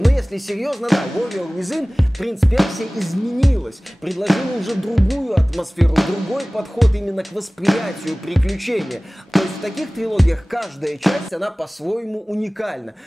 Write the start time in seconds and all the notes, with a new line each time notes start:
0.05 kick, closed hi-hat
0.48 closed hi-hat
0.73 closed hi-hat
0.89 snare, clap, closed hi-hat
1.31 closed hi-hat
1.72 closed hi-hat
1.99 kick
2.15 closed hi-hat
2.43 kick
2.59 snare, clap, closed hi-hat
3.01 closed hi-hat
3.43 kick, closed hi-hat
3.86 closed hi-hat
4.11 closed hi-hat
4.27 snare, clap, closed hi-hat
4.69 closed hi-hat
4.98 kick
5.10 closed hi-hat
5.37 kick
5.53 closed hi-hat
5.81 kick
5.97 snare, clap, closed hi-hat
6.40 closed hi-hat
6.81 kick, closed hi-hat
7.25 closed hi-hat
7.65 snare, clap, closed hi-hat
8.07 closed hi-hat
8.36 kick
8.49 closed hi-hat
8.79 snare
8.91 closed hi-hat
9.35 snare, clap, closed hi-hat
9.77 closed hi-hat
10.19 kick, closed hi-hat
10.62 closed hi-hat
10.87 closed hi-hat
11.03 snare, clap, closed hi-hat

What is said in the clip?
Но если серьезно, да, Warrior Within, принц Персия изменилась. Предложила уже другую атмосферу, другой подход именно к восприятию восприятию приключения. То есть в таких трилогиях каждая часть, она по-своему уникальна.